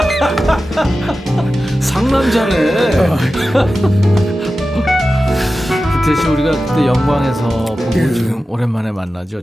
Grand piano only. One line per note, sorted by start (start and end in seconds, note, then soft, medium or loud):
0.00 0.24 F3 medium
0.00 0.25 A#3 medium
0.00 0.25 D#4 medium
0.00 0.25 G#4 medium
0.29 0.42 F3 medium
0.29 0.43 A#3 medium
0.29 0.43 D#4 medium
0.29 0.43 G#4 medium
0.84 1.10 D3 medium
0.84 1.10 G3 medium
0.84 1.10 C4 medium
0.84 1.11 F4 medium
1.25 1.90 D3 medium
1.25 1.90 G3 medium
1.25 1.90 C4 medium
1.25 1.91 G4 medium
2.09 2.73 F3 medium
2.09 2.74 A#3 medium
2.09 2.74 D#4 medium
2.09 2.74 G#4 medium
2.78 2.91 F3 medium
2.78 2.91 A#3 medium
2.78 2.92 D#4 medium
2.78 2.92 G#4 medium
3.34 3.59 F#3 medium
3.34 3.59 B3 medium
3.34 3.60 E4 medium
3.34 3.60 A4 medium
3.60 3.97 F3 medium
3.60 3.98 A#3 medium
3.60 3.98 D#4 medium
3.60 3.98 G#4 medium
4.02 4.56 F3 medium
4.02 4.56 A#3 medium
4.02 4.56 D#4 medium
4.02 4.56 G#4 loud
5.27 5.80 F#3 medium
5.27 5.80 B3 medium
5.27 5.81 E4 medium
5.27 5.81 A4 loud
6.52 7.06 A3 medium
6.52 7.06 D4 medium
6.52 7.06 G4 medium
6.52 7.06 B4 medium
7.08 7.34 A#3 medium
7.08 7.34 D#4 medium
7.08 7.34 G#4 medium
7.08 7.34 C5 medium
7.36 7.73 A3 medium
7.36 7.73 D4 soft
7.36 7.73 G4 medium
7.36 7.74 B4 medium
7.77 8.28 B2 medium
7.77 8.28 E4 medium
7.77 8.28 A4 medium
7.77 8.28 C5 medium